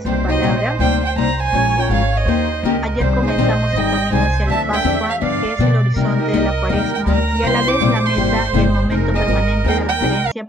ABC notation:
X:1
M:4/4
L:1/16
Q:"Swing" 1/4=163
K:Cm
V:1 name="Violin"
z2 e4 z2 g2 g2 b2 a2- | a2 g2 f2 e8 z2 | z2 e6 g4 a4 | =a2 g4 f2 d6 z2 |
z2 e6 g2 g2 b4 | c'2 d'4 c'8 z2 | z2 e6 g2 g4 f2 |]
V:2 name="Accordion"
c16 | _d8 c4 B4 | c8 e4 c4 | =e8 f4 d4 |
B16 | c16 | B16 |]
V:3 name="Steel-string acoustic guitar"
[C,G,B,EG]2 [B,EG]2 [C,G,B,EG] z3 [C,G,B,EG]2 z2 [C,G,B,EG] z3 | [F,A,_DFB]2 [DFB]2 [F,A,DFB] z3 [E,B,DGB]2 z2 [E,B,DGB] z3 | [E,G,CEA]2 [CEA]2 [E,G,CEA] z3 [E,G,CEA]2 z2 [E,G,CEA] z3 | [D,F,CD=A]2 [CDA]2 [D,F,CDA] z3 [D,F,=B,DG]2 z2 [D,F,B,DG] z3 |
[C,G,B,EG]2 [B,EG]2 [C,G,B,EG] z3 [C,G,B,EG]2 z2 [C,G,B,EG] z3 | [C,G,B,=EG]2 [B,EG]2 [C,G,B,EG] z3 [C,G,B,EG]2 z2 [C,G,B,EG] z3 | [F,CEA]2 [CEA]2 [F,CEA] z3 [F,CEA]2 z2 [F,CEA] z3 |]
V:4 name="Upright bass" clef=bass
C,,4 B,,,4 D,,4 C,,4 | B,,,4 A,,,4 E,,4 _D,,4 | C,,4 B,,,4 A,,,4 C,,4 | D,,4 =E,,4 G,,2 z2 =B,,4 |
C,4 C,,4 E,,4 D,,4 | C,,4 B,,,4 A,,,4 G,,,4 | F,,,4 A,,,4 E,,4 C,,4 |]